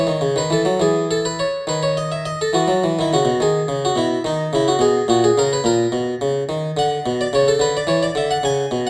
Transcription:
0.00 0.31 C#5 medium
0.07 0.21 D#3 soft
0.21 0.35 C#3 soft
0.36 0.50 D#3 soft
0.36 0.51 B4 medium
0.50 0.64 E3 soft
0.50 0.76 A4 medium
0.65 0.79 F#3 soft
0.80 1.42 E3 soft
0.80 1.05 G#4 medium
1.11 1.24 A4 medium
1.25 1.39 B4 medium
1.39 1.63 C#5 medium
1.67 2.30 D#3 soft
1.67 1.82 B4 medium
1.83 1.96 C#5 medium
1.97 2.11 D#5 medium
2.12 2.25 E5 medium
2.26 2.40 D#5 medium
2.41 2.55 A4 medium
2.53 2.67 E3 soft
2.53 2.91 F#4 medium
2.68 2.82 F#3 soft
2.84 2.97 E3 soft
2.99 3.11 D#3 soft
2.99 3.13 E4 medium
3.13 3.26 C#3 soft
3.13 3.37 F#4 medium
3.25 3.39 B2 soft
3.40 3.61 D#3 soft
3.40 3.84 G#4 medium
3.68 3.89 C#3 soft
3.85 3.98 F#4 medium
3.96 4.16 B2 soft
3.96 4.21 E4 medium
4.24 4.45 D#3 soft
4.24 4.54 D#4 medium
4.53 4.73 C#3 soft
4.53 4.68 E4 medium
4.68 4.82 F#4 medium
4.79 5.00 B2 soft
4.79 5.05 G#4 medium
5.08 5.29 A#2 soft
5.08 5.23 F#4 medium
5.24 5.38 G#4 medium
5.38 5.57 C#3 soft
5.38 5.52 A#4 medium
5.53 5.66 B4 medium
5.64 5.85 A#2 soft
5.64 5.94 A#4 medium
5.92 6.13 B2 soft
6.21 6.42 C#3 soft
6.49 6.69 D#3 soft
6.77 6.97 D3 medium
6.77 7.13 F#5 medium
7.06 7.25 B2 medium
7.21 7.34 D5 medium
7.33 7.53 C#3 medium
7.33 7.48 C#5 medium
7.48 7.61 A4 medium
7.59 7.80 D3 medium
7.59 7.75 B4 medium
7.77 7.89 D5 medium
7.87 8.07 E3 medium
7.87 8.02 C#5 medium
8.03 8.16 D5 medium
8.15 8.36 D3 medium
8.15 8.31 E5 medium
8.31 8.44 F#5 medium
8.43 8.64 C#3 medium
8.43 8.80 G#5 loud
8.71 8.90 B2 medium

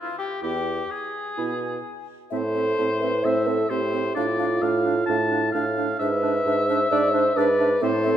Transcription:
0.00 0.18 F4 medium
0.00 0.18 F5 medium
0.19 0.42 G4 medium
0.19 0.25 G5 medium
0.42 0.83 E2 medium
0.42 0.60 B3 soft
0.42 0.59 E4 medium
0.42 0.92 G4 medium
0.42 0.89 G5 medium
0.90 2.09 G#4 medium
0.90 2.07 G#5 medium
1.37 1.77 B2 medium
1.37 1.54 B3 medium
1.37 1.54 E4 medium
2.30 2.73 A2 medium
2.30 2.43 C4 medium
2.30 3.03 A4 loud
2.30 3.26 C5 medium
2.30 2.36 E5 medium
2.54 2.66 C4 medium
2.54 2.60 E5 medium
2.77 3.19 A2 medium
2.77 2.90 C4 medium
2.77 2.83 E5 medium
3.01 3.13 C4 medium
3.01 3.24 B4 loud
3.01 3.07 E5 medium
3.22 3.65 A2 medium
3.22 3.35 C4 medium
3.22 3.49 C5 loud
3.22 3.28 E5 medium
3.22 3.71 E5 medium
3.46 3.57 C4 medium
3.46 3.69 A4 loud
3.46 3.52 E5 medium
3.70 4.11 A2 medium
3.70 3.81 C4 medium
3.70 4.16 G4 loud
3.70 4.14 C5 medium
3.70 3.76 E5 medium
3.93 4.04 C4 medium
3.93 3.99 E5 medium
4.15 4.57 A2 medium
4.15 4.26 D4 medium
4.15 5.74 F4 loud
4.15 4.63 D5 medium
4.15 4.22 F5 medium
4.39 4.49 D4 medium
4.39 4.45 F5 medium
4.62 5.03 A2 medium
4.62 4.73 D4 medium
4.62 5.06 F5 medium
4.62 4.68 F5 medium
4.85 4.96 D4 medium
4.85 4.92 F5 medium
5.06 5.49 A2 medium
5.06 5.18 D4 medium
5.06 5.16 F5 medium
5.06 5.51 A5 loud
5.31 5.41 D4 medium
5.31 5.38 F5 medium
5.52 5.94 A2 medium
5.52 5.65 D4 medium
5.52 5.98 F5 medium
5.52 5.61 F5 medium
5.77 5.87 D4 medium
5.77 5.84 F5 medium
5.99 6.40 G#2 medium
5.99 6.10 D4 medium
5.99 6.70 B4 loud
5.99 7.38 E5 loud
5.99 6.07 E5 medium
6.23 6.33 D4 medium
6.23 6.31 E5 medium
6.45 6.86 G#2 medium
6.45 6.56 D4 medium
6.45 6.54 E5 medium
6.69 6.80 D4 medium
6.69 6.91 C5 loud
6.69 6.75 E5 medium
6.91 7.31 G#2 loud
6.91 7.02 D4 medium
6.91 7.15 D5 loud
6.91 6.98 E5 medium
7.13 7.24 D4 medium
7.13 7.35 C5 loud
7.13 7.20 E5 medium
7.36 7.77 G#2 medium
7.36 7.47 D4 medium
7.36 7.84 B4 loud
7.36 7.82 D5 medium
7.36 7.44 E5 medium
7.59 7.70 D4 medium
7.59 7.66 E5 medium
7.81 8.16 A2 loud
7.81 7.92 C4 medium
7.81 8.16 A4 loud
7.81 8.16 C5 loud
7.81 7.87 E5 medium
8.03 8.16 C4 medium
8.03 8.09 E5 medium

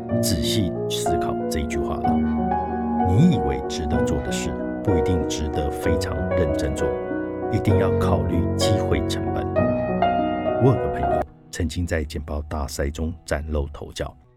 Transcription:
0.00 0.13 A#2 soft
0.00 0.13 F#3 soft
0.00 0.13 F#4 soft
0.00 0.14 A#4 soft
0.00 0.13 D#5 medium
0.00 0.14 F5 medium
0.09 2.00 A#1 soft
0.09 1.06 D5 medium
0.43 0.94 F3 soft
0.75 1.27 G#4 soft
1.06 1.59 F4 soft
1.06 2.04 F5 medium
1.40 1.92 B4 soft
1.73 2.05 F4 soft
2.04 3.92 D#2 soft
2.04 2.53 F#5 medium
2.38 2.88 F#3 soft
2.51 3.00 G#5 medium
2.70 3.20 F#4 soft
2.99 3.51 A#3 soft
2.99 3.95 F#5 medium
3.33 3.83 A#4 soft
3.63 3.95 F#4 soft
3.92 5.79 B1 soft
3.92 4.89 B4 medium
4.27 4.77 F#3 soft
4.59 5.09 D#4 soft
4.88 5.40 F#4 soft
4.88 5.83 A#4 medium
5.21 5.72 D#4 soft
5.53 6.04 F#4 soft
5.83 6.35 F#2 soft
5.83 6.31 B4 medium
6.17 6.67 F#3 soft
6.31 6.79 C#5 medium
6.49 6.99 D#4 soft
6.78 7.30 F#4 soft
6.78 7.71 B4 medium
7.10 7.60 D#4 soft
7.42 7.72 F#4 soft
7.67 9.52 F#1 medium
7.67 8.63 A#4 medium
8.02 8.52 F#3 soft
8.32 8.82 E4 soft
8.61 9.14 F#4 medium
8.61 9.56 C#5 medium
8.95 9.45 E4 soft
9.27 9.58 F#4 soft
9.56 11.22 B1 medium
9.56 10.03 D#5 medium
9.89 10.36 F#3 soft
10.02 10.47 F5 medium
10.19 10.65 D#4 soft
10.46 10.95 F#4 soft
10.46 11.02 D#5 medium
10.76 11.22 B4 soft
11.03 11.22 F#4 soft
11.03 11.11 F5 medium
11.11 11.20 D#5 medium

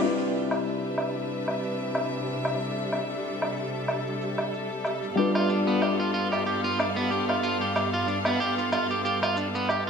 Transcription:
0.00 5.13 C3 medium
0.00 5.13 G3 medium
0.00 9.89 G3 medium
0.00 5.14 C4 medium
0.00 5.13 D4 medium
0.00 5.14 E4 medium
0.00 2.57 B4 medium
0.00 5.15 B4 medium
0.00 5.13 E5 medium
0.00 cabasa soft
0.00 low woodblock medium
0.20 cabasa soft
0.34 cabasa medium
0.51 cabasa soft
0.51 low woodblock medium
0.66 cabasa medium
0.84 cabasa soft
0.98 cabasa medium
0.98 low woodblock medium
1.17 cabasa soft
1.31 cabasa medium
1.48 cabasa soft
1.48 low woodblock medium
1.64 cabasa medium
1.81 cabasa soft
1.95 cabasa soft
1.95 low woodblock medium
2.28 cabasa medium
2.45 cabasa soft
2.45 low woodblock medium
2.59 9.89 A4 medium
2.59 cabasa soft
2.78 cabasa soft
2.92 cabasa medium
2.92 low woodblock medium
3.10 cabasa medium
3.24 cabasa medium
3.42 cabasa soft
3.42 low woodblock medium
3.57 cabasa medium
3.75 cabasa soft
3.88 cabasa medium
3.88 low woodblock medium
4.07 cabasa soft
4.22 cabasa medium
4.38 cabasa soft
4.38 low woodblock medium
4.54 cabasa medium
4.85 cabasa medium
4.85 low woodblock medium
5.04 cabasa soft
5.16 9.89 G2 medium
5.16 9.89 G3 medium
5.16 9.89 B3 medium
5.16 9.89 D4 medium
5.16 9.89 F4 medium
5.16 5.33 G4 medium
5.16 9.89 B4 medium
5.16 9.89 F5 medium
5.16 cabasa soft
5.35 5.48 F4 medium
5.35 cabasa soft
5.35 low woodblock medium
5.49 5.59 D4 medium
5.49 cabasa medium
5.67 5.80 B3 medium
5.67 cabasa soft
5.82 5.99 G4 medium
5.82 cabasa soft
5.82 low woodblock medium
6.00 6.13 F4 medium
6.00 cabasa soft
6.14 6.30 F4 medium
6.14 cabasa medium
6.32 6.45 G4 medium
6.32 cabasa soft
6.32 low woodblock medium
6.46 6.63 G4 medium
6.46 cabasa medium
6.64 6.77 F4 medium
6.64 cabasa soft
6.79 6.88 D4 medium
6.79 cabasa medium
6.79 low woodblock medium
6.96 7.09 B3 medium
6.96 cabasa soft
7.11 7.28 G4 medium
7.11 cabasa medium
7.29 7.42 F4 medium
7.29 low woodblock medium
7.43 7.59 F4 medium
7.43 cabasa medium
7.61 7.74 G4 medium
7.61 cabasa soft
7.76 7.92 G4 medium
7.76 cabasa medium
7.76 low woodblock medium
7.94 8.06 F4 medium
7.94 cabasa soft
8.08 8.17 D4 medium
8.08 cabasa medium
8.25 8.39 B3 medium
8.25 cabasa soft
8.25 low woodblock medium
8.40 8.57 G4 medium
8.40 cabasa medium
8.58 8.71 F4 medium
8.58 cabasa soft
8.72 8.88 F4 medium
8.72 cabasa medium
8.72 low woodblock medium
8.90 9.03 G4 medium
8.90 cabasa soft
9.05 9.21 G4 medium
9.05 cabasa medium
9.23 9.36 F4 medium
9.23 cabasa soft
9.23 low woodblock medium
9.37 9.47 D4 medium
9.37 cabasa medium
9.55 9.68 B3 medium
9.55 cabasa soft
9.69 9.86 G4 medium
9.69 cabasa soft
9.69 low woodblock medium

